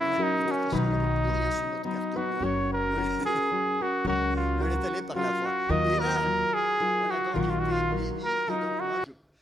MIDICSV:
0, 0, Header, 1, 4, 480
1, 0, Start_track
1, 0, Key_signature, 6, "major"
1, 0, Tempo, 551978
1, 638, Time_signature, 3, 2, 24, 8
1, 5925, Tempo, 560748
1, 7832, End_track
2, 0, Start_track
2, 0, Title_t, "Trumpet"
2, 0, Program_c, 0, 56
2, 0, Note_on_c, 0, 64, 95
2, 196, Note_on_c, 0, 63, 89
2, 209, Note_off_c, 0, 64, 0
2, 445, Note_on_c, 0, 61, 84
2, 458, Note_off_c, 0, 63, 0
2, 642, Note_off_c, 0, 61, 0
2, 647, Note_on_c, 0, 63, 83
2, 1579, Note_off_c, 0, 63, 0
2, 1605, Note_on_c, 0, 63, 65
2, 1883, Note_on_c, 0, 66, 74
2, 1897, Note_off_c, 0, 63, 0
2, 2122, Note_on_c, 0, 73, 74
2, 2135, Note_off_c, 0, 66, 0
2, 2367, Note_off_c, 0, 73, 0
2, 2375, Note_on_c, 0, 70, 78
2, 2812, Note_off_c, 0, 70, 0
2, 2831, Note_on_c, 0, 68, 86
2, 3323, Note_on_c, 0, 66, 82
2, 3336, Note_off_c, 0, 68, 0
2, 3541, Note_off_c, 0, 66, 0
2, 3547, Note_on_c, 0, 66, 93
2, 3778, Note_off_c, 0, 66, 0
2, 3790, Note_on_c, 0, 65, 70
2, 4017, Note_on_c, 0, 66, 67
2, 4030, Note_off_c, 0, 65, 0
2, 4343, Note_off_c, 0, 66, 0
2, 4481, Note_on_c, 0, 65, 83
2, 4743, Note_on_c, 0, 66, 85
2, 4756, Note_off_c, 0, 65, 0
2, 4966, Note_on_c, 0, 75, 97
2, 4979, Note_off_c, 0, 66, 0
2, 5214, Note_on_c, 0, 70, 97
2, 5228, Note_off_c, 0, 75, 0
2, 5688, Note_on_c, 0, 68, 103
2, 5701, Note_off_c, 0, 70, 0
2, 6176, Note_on_c, 0, 66, 87
2, 6188, Note_off_c, 0, 68, 0
2, 6375, Note_on_c, 0, 65, 62
2, 6388, Note_off_c, 0, 66, 0
2, 6433, Note_on_c, 0, 66, 67
2, 6446, Note_off_c, 0, 65, 0
2, 6511, Note_on_c, 0, 65, 71
2, 6524, Note_off_c, 0, 66, 0
2, 6592, Note_on_c, 0, 66, 74
2, 6605, Note_off_c, 0, 65, 0
2, 6698, Note_on_c, 0, 65, 79
2, 6710, Note_off_c, 0, 66, 0
2, 6897, Note_off_c, 0, 65, 0
2, 7147, Note_on_c, 0, 70, 94
2, 7364, Note_on_c, 0, 63, 81
2, 7377, Note_off_c, 0, 70, 0
2, 7627, Note_on_c, 0, 66, 84
2, 7640, Note_off_c, 0, 63, 0
2, 7832, Note_off_c, 0, 66, 0
2, 7832, End_track
3, 0, Start_track
3, 0, Title_t, "Nylon-string guitar"
3, 0, Program_c, 1, 24
3, 0, Note_on_c, 1, 54, 59
3, 0, Note_on_c, 1, 61, 64
3, 0, Note_on_c, 1, 66, 63
3, 0, Note_on_c, 1, 70, 61
3, 152, Note_off_c, 1, 54, 0
3, 154, Note_off_c, 1, 61, 0
3, 156, Note_on_c, 1, 54, 54
3, 161, Note_off_c, 1, 70, 0
3, 164, Note_off_c, 1, 66, 0
3, 164, Note_on_c, 1, 61, 62
3, 168, Note_on_c, 1, 66, 67
3, 171, Note_on_c, 1, 70, 65
3, 386, Note_off_c, 1, 70, 0
3, 396, Note_on_c, 1, 70, 57
3, 402, Note_off_c, 1, 66, 0
3, 409, Note_off_c, 1, 61, 0
3, 412, Note_on_c, 1, 66, 43
3, 413, Note_off_c, 1, 54, 0
3, 419, Note_on_c, 1, 61, 41
3, 622, Note_off_c, 1, 61, 0
3, 623, Note_on_c, 1, 54, 83
3, 625, Note_on_c, 1, 47, 83
3, 626, Note_on_c, 1, 51, 75
3, 626, Note_on_c, 1, 59, 82
3, 629, Note_off_c, 1, 70, 0
3, 630, Note_off_c, 1, 66, 0
3, 632, Note_on_c, 1, 71, 84
3, 633, Note_on_c, 1, 63, 87
3, 1110, Note_off_c, 1, 54, 0
3, 1110, Note_off_c, 1, 59, 0
3, 1113, Note_off_c, 1, 63, 0
3, 1114, Note_off_c, 1, 47, 0
3, 1114, Note_on_c, 1, 54, 53
3, 1115, Note_off_c, 1, 51, 0
3, 1118, Note_off_c, 1, 71, 0
3, 1120, Note_on_c, 1, 59, 57
3, 1123, Note_on_c, 1, 63, 50
3, 1129, Note_on_c, 1, 71, 58
3, 1598, Note_off_c, 1, 59, 0
3, 1603, Note_off_c, 1, 54, 0
3, 1607, Note_on_c, 1, 54, 61
3, 1608, Note_off_c, 1, 63, 0
3, 1608, Note_on_c, 1, 59, 57
3, 1614, Note_off_c, 1, 71, 0
3, 1619, Note_on_c, 1, 63, 59
3, 1625, Note_on_c, 1, 71, 58
3, 1867, Note_off_c, 1, 71, 0
3, 1869, Note_off_c, 1, 54, 0
3, 1870, Note_off_c, 1, 59, 0
3, 1875, Note_off_c, 1, 63, 0
3, 1878, Note_on_c, 1, 71, 54
3, 1885, Note_on_c, 1, 63, 48
3, 1893, Note_on_c, 1, 59, 49
3, 1896, Note_on_c, 1, 54, 42
3, 2085, Note_off_c, 1, 54, 0
3, 2095, Note_on_c, 1, 54, 60
3, 2100, Note_off_c, 1, 71, 0
3, 2102, Note_off_c, 1, 59, 0
3, 2104, Note_off_c, 1, 63, 0
3, 2105, Note_on_c, 1, 61, 76
3, 2108, Note_on_c, 1, 66, 74
3, 2113, Note_on_c, 1, 70, 66
3, 2578, Note_off_c, 1, 54, 0
3, 2580, Note_off_c, 1, 61, 0
3, 2581, Note_on_c, 1, 54, 46
3, 2586, Note_off_c, 1, 66, 0
3, 2587, Note_off_c, 1, 70, 0
3, 2590, Note_on_c, 1, 66, 53
3, 2590, Note_on_c, 1, 70, 50
3, 2591, Note_on_c, 1, 61, 51
3, 2830, Note_off_c, 1, 70, 0
3, 2836, Note_off_c, 1, 54, 0
3, 2838, Note_off_c, 1, 66, 0
3, 2840, Note_on_c, 1, 70, 41
3, 2841, Note_off_c, 1, 61, 0
3, 2848, Note_on_c, 1, 66, 39
3, 2850, Note_on_c, 1, 61, 33
3, 3049, Note_off_c, 1, 61, 0
3, 3058, Note_on_c, 1, 54, 49
3, 3059, Note_off_c, 1, 66, 0
3, 3059, Note_on_c, 1, 61, 49
3, 3061, Note_off_c, 1, 70, 0
3, 3069, Note_on_c, 1, 66, 54
3, 3069, Note_on_c, 1, 70, 61
3, 3301, Note_off_c, 1, 70, 0
3, 3309, Note_off_c, 1, 66, 0
3, 3312, Note_on_c, 1, 70, 46
3, 3314, Note_off_c, 1, 54, 0
3, 3314, Note_off_c, 1, 61, 0
3, 3320, Note_on_c, 1, 66, 40
3, 3328, Note_on_c, 1, 61, 37
3, 3526, Note_off_c, 1, 61, 0
3, 3528, Note_off_c, 1, 66, 0
3, 3528, Note_on_c, 1, 54, 69
3, 3535, Note_off_c, 1, 70, 0
3, 3536, Note_on_c, 1, 61, 80
3, 3539, Note_on_c, 1, 66, 75
3, 3545, Note_on_c, 1, 70, 80
3, 3992, Note_off_c, 1, 61, 0
3, 3996, Note_off_c, 1, 54, 0
3, 3998, Note_off_c, 1, 66, 0
3, 4000, Note_on_c, 1, 54, 48
3, 4001, Note_on_c, 1, 66, 51
3, 4003, Note_on_c, 1, 61, 54
3, 4004, Note_off_c, 1, 70, 0
3, 4007, Note_on_c, 1, 70, 51
3, 4465, Note_off_c, 1, 61, 0
3, 4475, Note_off_c, 1, 54, 0
3, 4475, Note_on_c, 1, 61, 60
3, 4478, Note_on_c, 1, 54, 52
3, 4484, Note_off_c, 1, 70, 0
3, 4486, Note_off_c, 1, 66, 0
3, 4487, Note_on_c, 1, 70, 58
3, 4489, Note_on_c, 1, 66, 61
3, 4946, Note_off_c, 1, 54, 0
3, 4948, Note_on_c, 1, 51, 82
3, 4950, Note_off_c, 1, 61, 0
3, 4950, Note_on_c, 1, 54, 82
3, 4954, Note_on_c, 1, 63, 81
3, 4955, Note_off_c, 1, 70, 0
3, 4956, Note_off_c, 1, 66, 0
3, 4959, Note_on_c, 1, 65, 90
3, 4959, Note_on_c, 1, 70, 74
3, 5425, Note_off_c, 1, 54, 0
3, 5429, Note_off_c, 1, 63, 0
3, 5433, Note_on_c, 1, 63, 62
3, 5435, Note_on_c, 1, 54, 56
3, 5439, Note_off_c, 1, 70, 0
3, 5444, Note_off_c, 1, 65, 0
3, 5447, Note_on_c, 1, 65, 57
3, 5449, Note_on_c, 1, 70, 61
3, 5474, Note_off_c, 1, 51, 0
3, 5904, Note_off_c, 1, 54, 0
3, 5912, Note_off_c, 1, 63, 0
3, 5913, Note_off_c, 1, 70, 0
3, 5915, Note_on_c, 1, 54, 58
3, 5916, Note_on_c, 1, 63, 54
3, 5923, Note_on_c, 1, 70, 56
3, 5925, Note_off_c, 1, 65, 0
3, 5929, Note_on_c, 1, 65, 61
3, 6370, Note_off_c, 1, 54, 0
3, 6376, Note_on_c, 1, 51, 70
3, 6380, Note_off_c, 1, 63, 0
3, 6381, Note_on_c, 1, 54, 69
3, 6382, Note_off_c, 1, 70, 0
3, 6383, Note_on_c, 1, 63, 86
3, 6384, Note_off_c, 1, 65, 0
3, 6387, Note_on_c, 1, 65, 80
3, 6392, Note_on_c, 1, 70, 75
3, 6845, Note_off_c, 1, 54, 0
3, 6855, Note_on_c, 1, 54, 51
3, 6859, Note_off_c, 1, 63, 0
3, 6862, Note_off_c, 1, 70, 0
3, 6862, Note_on_c, 1, 63, 58
3, 6863, Note_off_c, 1, 65, 0
3, 6867, Note_on_c, 1, 65, 50
3, 6873, Note_on_c, 1, 70, 54
3, 6892, Note_off_c, 1, 51, 0
3, 7340, Note_off_c, 1, 54, 0
3, 7348, Note_off_c, 1, 63, 0
3, 7350, Note_on_c, 1, 54, 51
3, 7352, Note_on_c, 1, 63, 44
3, 7353, Note_off_c, 1, 65, 0
3, 7354, Note_off_c, 1, 70, 0
3, 7356, Note_on_c, 1, 65, 56
3, 7365, Note_on_c, 1, 70, 51
3, 7830, Note_off_c, 1, 54, 0
3, 7832, Note_off_c, 1, 63, 0
3, 7832, Note_off_c, 1, 65, 0
3, 7832, Note_off_c, 1, 70, 0
3, 7832, End_track
4, 0, Start_track
4, 0, Title_t, "Upright bass"
4, 0, Program_c, 2, 32
4, 634, Note_on_c, 2, 35, 86
4, 1267, Note_off_c, 2, 35, 0
4, 2093, Note_on_c, 2, 30, 77
4, 2719, Note_off_c, 2, 30, 0
4, 3520, Note_on_c, 2, 37, 95
4, 4144, Note_off_c, 2, 37, 0
4, 4952, Note_on_c, 2, 39, 86
4, 5581, Note_off_c, 2, 39, 0
4, 6390, Note_on_c, 2, 34, 90
4, 7017, Note_off_c, 2, 34, 0
4, 7832, End_track
0, 0, End_of_file